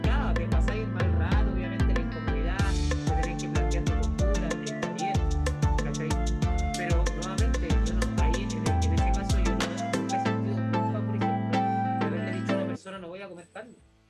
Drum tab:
CC |----------------|x---------------|----------------|----------------|
HH |----------------|----------------|--x---x---x---x-|--x---x---x---x-|
SH |----------------|xxxxxxxxxxxxxxxx|xxxxxxxxxxxxxxxx|xxxxxxxxxxxxxxxx|
CP |----------------|----------------|----------------|------------x---|
SD |--r-r-r-----r---|--r-r-------r-r-|--r-r-------r--r|--r-r-------r-r-|
BD |o--o----o--o----|o--o----o-o-----|o--o----o--o----|o--o----o-o-----|

CC |----------------|
HH |----------------|
SH |----------------|
CP |----------------|
SD |----------------|
BD |----------------|